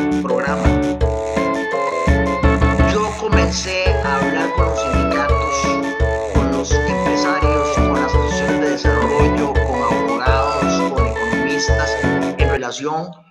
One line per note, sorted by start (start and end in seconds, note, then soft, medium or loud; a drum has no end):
0.00 0.19 D4 medium
0.00 0.19 F#4 medium
0.00 0.19 A4 medium
0.11 high conga medium
0.11 short guiro medium
0.28 0.44 F#3 loud
0.28 cowbell medium
0.28 high conga soft
0.28 long guiro medium
0.47 0.62 A2 medium
0.47 high conga medium
0.65 0.94 F#3 medium
0.65 0.90 D4 medium
0.65 0.90 F#4 medium
0.65 0.90 A4 loud
0.65 bombo low medium
0.65 bombo rim medium
0.65 high conga medium
0.65 low conga medium
0.65 low timbale medium
0.65 short guiro medium
0.82 short guiro medium
1.01 1.58 A2 loud
1.01 bombo low medium
1.01 cowbell loud
1.01 high conga soft
1.01 long guiro medium
1.36 1.61 C#4 medium
1.36 1.61 E4 medium
1.36 1.61 A4 medium
1.36 1.54 C5 loud
1.36 bombo rim medium
1.36 high conga medium
1.36 short guiro medium
1.54 1.72 A4 medium
1.54 short guiro medium
1.71 1.87 C#3 loud
1.71 1.90 C5 medium
1.71 cowbell medium
1.71 high conga soft
1.71 long guiro medium
1.87 2.05 E2 loud
1.87 1.89 B4 medium
1.92 2.08 C5 loud
2.07 2.37 C#3 medium
2.07 2.32 C#4 medium
2.07 2.33 E4 medium
2.07 2.25 A4 medium
2.07 2.33 A4 medium
2.07 bombo low medium
2.07 bombo rim medium
2.07 high conga medium
2.07 short guiro medium
2.26 2.43 C5 medium
2.26 short guiro medium
2.43 2.57 A2 medium
2.43 2.55 C#4 loud
2.43 2.55 E4 loud
2.43 2.55 A4 loud
2.43 2.55 C#5 loud
2.43 2.55 E5 loud
2.43 bombo low medium
2.43 high conga loud
2.43 high timbale medium
2.43 long guiro loud
2.60 2.75 A2 medium
2.60 2.73 C#4 medium
2.60 2.73 E4 medium
2.60 2.73 A4 loud
2.60 2.73 A4 medium
2.60 2.73 C#5 loud
2.60 2.73 E5 medium
2.60 bombo low loud
2.60 high conga loud
2.60 high timbale loud
2.60 long guiro medium
2.78 2.93 A2 loud
2.78 2.90 C#4 loud
2.78 2.90 E4 loud
2.78 2.90 A4 loud
2.78 2.90 A4 medium
2.78 2.90 C#5 loud
2.78 2.91 E5 loud
2.78 bombo low loud
2.78 high conga loud
2.78 high timbale loud
2.78 long guiro loud
3.32 3.46 A2 loud
3.32 3.44 C#4 loud
3.32 3.44 E4 loud
3.32 3.44 A4 loud
3.32 3.43 C#5 loud
3.32 3.44 E5 loud
3.32 bombo low loud
3.32 high conga loud
3.32 high timbale loud
3.32 long guiro loud
3.86 4.01 A2 loud
3.86 4.02 G#4 medium
3.86 bombo low medium
3.86 cowbell loud
3.86 high conga soft
3.86 long guiro medium
4.03 4.46 C#3 medium
4.03 4.41 A4 medium
4.03 high conga medium
4.21 4.46 C#4 medium
4.21 4.47 E4 medium
4.21 4.47 A4 medium
4.21 bombo rim medium
4.21 high conga medium
4.21 short guiro medium
4.40 4.59 B4 medium
4.40 short guiro medium
4.57 4.95 A2 loud
4.57 4.67 C#5 medium
4.57 bombo low medium
4.57 cowbell medium
4.57 high conga soft
4.57 long guiro medium
4.78 5.13 E5 loud
4.93 5.22 E2 medium
4.93 5.18 C#4 medium
4.93 5.18 E4 medium
4.93 5.18 A4 medium
4.93 bombo low medium
4.93 bombo rim medium
4.93 high conga medium
4.93 short guiro medium
5.11 5.30 D5 loud
5.11 bombo rim medium
5.11 short guiro medium
5.29 5.43 A2 medium
5.29 5.80 C#5 loud
5.29 bombo low medium
5.29 cowbell medium
5.29 high conga soft
5.29 long guiro medium
5.48 5.90 C#3 medium
5.64 5.89 C#4 medium
5.64 5.89 E4 medium
5.64 5.89 A4 medium
5.64 bombo rim medium
5.64 high conga loud
5.64 short guiro medium
5.83 6.16 A4 medium
5.83 short guiro medium
6.00 6.37 A2 loud
6.00 bombo low medium
6.00 cowbell medium
6.00 high conga soft
6.00 long guiro medium
6.35 6.64 E2 medium
6.35 6.60 C#4 medium
6.35 6.60 E4 medium
6.35 6.60 G#4 loud
6.35 bombo low medium
6.35 bombo rim medium
6.35 high conga medium
6.35 low conga medium
6.35 low timbale medium
6.35 short guiro medium
6.52 short guiro medium
6.70 6.85 D3 loud
6.70 6.90 A4 medium
6.70 bombo low medium
6.70 cowbell medium
6.70 high conga soft
6.70 long guiro medium
6.88 7.32 F#3 medium
6.88 7.26 B4 medium
6.88 high conga medium
7.05 7.31 D4 medium
7.05 7.31 F#4 medium
7.05 7.31 A4 medium
7.05 bombo rim medium
7.05 high conga medium
7.05 short guiro medium
7.23 7.43 C#5 medium
7.23 short guiro medium
7.41 7.79 D3 loud
7.41 7.92 D5 loud
7.41 bombo low medium
7.41 cowbell medium
7.41 high conga soft
7.41 long guiro medium
7.76 8.06 A2 medium
7.76 8.02 D4 medium
7.76 8.02 F#4 medium
7.76 8.02 A4 medium
7.76 bombo low medium
7.76 bombo rim medium
7.76 high conga medium
7.76 low timbale medium
7.76 short guiro medium
7.95 8.28 B4 loud
7.95 short guiro medium
8.13 8.28 D3 medium
8.13 bombo low medium
8.13 cowbell loud
8.13 high conga soft
8.13 long guiro medium
8.31 8.74 F#3 medium
8.31 8.47 A4 medium
8.31 high conga medium
8.48 8.73 D4 medium
8.48 8.73 F#4 medium
8.48 8.57 F#4 medium
8.48 8.74 A4 medium
8.48 bombo rim medium
8.48 high conga medium
8.48 short guiro medium
8.65 8.74 F#4 medium
8.65 short guiro medium
8.84 9.22 D3 loud
8.84 9.01 A4 medium
8.84 bombo low medium
8.84 cowbell medium
8.84 high conga soft
8.84 high timbale medium
8.84 long guiro medium
9.02 9.35 B4 medium
9.02 low timbale loud
9.19 9.48 A2 medium
9.19 9.44 D4 medium
9.19 9.45 F#4 medium
9.19 9.45 A4 medium
9.19 bombo low medium
9.19 bombo rim medium
9.19 high conga medium
9.19 low conga medium
9.19 short guiro medium
9.37 bombo rim medium
9.37 low timbale medium
9.37 short guiro medium
9.55 9.70 A2 medium
9.55 9.63 A4 medium
9.55 bombo low medium
9.55 cowbell loud
9.55 high conga soft
9.55 long guiro medium
9.73 10.16 C#3 medium
9.73 10.07 B4 loud
9.90 10.15 C#4 medium
9.90 10.16 E4 medium
9.90 10.16 A4 medium
9.90 bombo rim medium
9.90 high conga medium
9.90 short guiro medium
10.08 10.16 C#5 medium
10.08 short guiro medium
10.26 10.63 A2 loud
10.26 10.81 E5 loud
10.26 bombo low medium
10.26 cowbell medium
10.26 high conga soft
10.26 long guiro medium
10.61 10.90 E2 medium
10.61 10.86 C#4 medium
10.61 10.87 E4 medium
10.61 10.87 F#4 medium
10.61 bombo rim medium
10.61 high conga medium
10.61 short guiro medium
10.79 10.87 B4 loud
10.79 short guiro medium
10.96 11.12 A2 medium
10.96 11.06 C#5 loud
10.96 bombo low medium
10.96 cowbell medium
10.96 high conga soft
10.96 long guiro medium
11.16 12.18 A4 loud
11.32 11.58 C#4 medium
11.32 11.58 E4 medium
11.32 11.58 A4 medium
11.32 bombo rim medium
11.32 high conga medium
11.32 short guiro medium
11.50 short guiro medium
11.68 12.05 A2 loud
11.68 bombo low medium
11.68 cowbell medium
11.68 high conga soft
11.68 long guiro medium
12.03 12.32 E2 medium
12.03 12.28 C#4 medium
12.03 12.28 E4 medium
12.03 12.29 F#4 loud
12.03 bombo rim medium
12.03 high conga medium
12.03 low conga medium
12.03 short guiro medium
12.21 bombo rim medium
12.21 short guiro medium
12.39 12.54 E2 loud
12.39 12.57 G#4 loud
12.39 bombo low medium
12.39 cowbell loud
12.39 high conga soft
12.39 long guiro medium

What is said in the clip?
programa. Yo comencé a hablar con los sindicatos, con los empresarios, con las asociaciones de desarrollo, con abogados, con economistas, en relación